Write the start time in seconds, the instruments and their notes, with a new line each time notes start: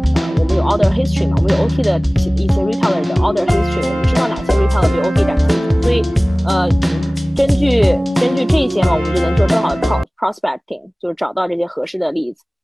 Already playing: tine electric piano F3 C4
0.03 upright bass D2, closed hi-hat
0.16 tine electric piano E4, cross-stick, snare, closed hi-hat
0.37 kick, closed hi-hat
0.49 upright bass D2, tine electric piano F4, snare, closed hi-hat
0.70 closed hi-hat
0.83 upright bass D#2, tine electric piano F#3, kick, closed hi-hat
1.05 closed hi-hat
1.16 tine electric piano C#4, closed hi-hat
1.37 kick, closed hi-hat
1.48 cross-stick, snare, closed hi-hat
1.69 closed hi-hat
1.84 closed hi-hat
2.03 upright bass C#2, closed hi-hat
2.16 upright bass C#2, tine electric piano F#3, kick, closed hi-hat
2.37 closed hi-hat
2.49 tine electric piano C#4, kick, closed hi-hat
2.73 closed hi-hat
2.83 tine electric piano F4, cross-stick, snare, closed hi-hat
3.04 snare, closed hi-hat
3.16 tine electric piano F#4, kick, closed hi-hat
3.37 closed hi-hat
3.48 upright bass D2, tine electric piano F3, horn section C4 F4 A4 C5, upright piano F4 F5, kick, closed hi-hat, shaker
3.72 closed hi-hat
3.82 tine electric piano C4, closed hi-hat, shaker
4.04 kick, closed hi-hat
4.15 horn section A3 F4 A4, upright piano E4 E5, cross-stick, snare, closed hi-hat, shaker
4.36 muted upright bass stroke, closed hi-hat
4.49 upright bass C2, horn section G3 C4 E4 G4, upright piano C4 C5, closed hi-hat, shaker
4.70 closed hi-hat, shaker
4.82 horn section F3 A3 C4 F4, tine electric piano F3, upright piano C4 C5, kick, closed hi-hat, shaker
5.04 closed hi-hat
5.16 horn section A3 F4 A4, tine electric piano C4, upright piano D4 D5, kick, closed hi-hat, shaker
5.37 upright bass D2, closed hi-hat
5.49 upright piano A3 A4, tine electric piano E4, cross-stick, snare, closed hi-hat, shaker
5.70 kick, closed hi-hat
5.82 upright bass D2, tine electric piano F4, snare, closed hi-hat, shaker
6.04 closed hi-hat
6.16 upright bass D#2, tine electric piano F#3, kick, closed hi-hat, shaker
6.39 closed hi-hat
6.49 tine electric piano C#4, closed hi-hat, shaker
6.71 kick, closed hi-hat
6.82 cross-stick, snare, closed hi-hat, shaker
7.03 closed hi-hat
7.16 closed hi-hat, shaker
7.37 upright bass C#2, closed hi-hat, shaker
7.49 upright bass C#2, tine electric piano F#3, kick, closed hi-hat, shaker
7.71 closed hi-hat
7.82 tine electric piano C#4, kick, closed hi-hat, shaker
8.06 closed hi-hat
8.16 tine electric piano F4, cross-stick, snare, closed hi-hat, shaker
8.37 closed hi-hat
8.49 tine electric piano F#4, kick, closed hi-hat, shaker
8.70 closed hi-hat
8.82 upright bass D2, tine electric piano F3, horn section C4 F4 A4 C5, upright piano F4 F5, kick, closed hi-hat, shaker
9.05 closed hi-hat
9.16 tine electric piano C4, closed hi-hat, shaker
9.37 kick, closed hi-hat
9.49 horn section A3 F4 A4, upright piano E4 E5, cross-stick, snare, closed hi-hat, shaker
9.69 muted upright bass stroke, closed hi-hat
9.82 upright bass C2, horn section G3 C4 E4 G4, upright piano C4 C5, closed hi-hat, shaker